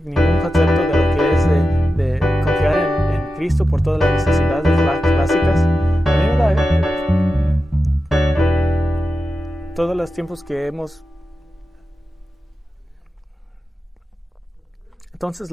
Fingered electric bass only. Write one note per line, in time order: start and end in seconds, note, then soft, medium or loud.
0.16 0.36 E1 loud
0.55 0.74 E2 medium
0.93 1.12 E1 medium
1.32 1.41 E1 medium
1.44 1.64 E2 medium
1.70 1.90 E1 medium
1.96 2.15 F#1 medium
2.21 2.51 G1 loud
2.60 2.69 F#1 medium
2.98 3.18 G1 medium
3.49 3.76 D2 medium
3.75 3.95 G1 medium
4.01 4.20 F#1 loud
4.26 4.46 E1 medium
4.65 4.84 E2 medium
5.03 5.23 E1 medium
5.42 5.52 E1 medium
5.55 5.74 E2 loud
5.80 6.00 E1 medium
6.06 6.25 D2 medium
6.31 6.61 D2 loud
6.70 6.80 E2 medium
7.08 7.28 F#2 medium
7.34 7.44 C#2 medium
7.47 7.57 D2 medium
7.72 7.82 D2 medium
7.85 7.95 C#2 medium
8.11 8.31 D2 medium
8.37 12.45 E1 medium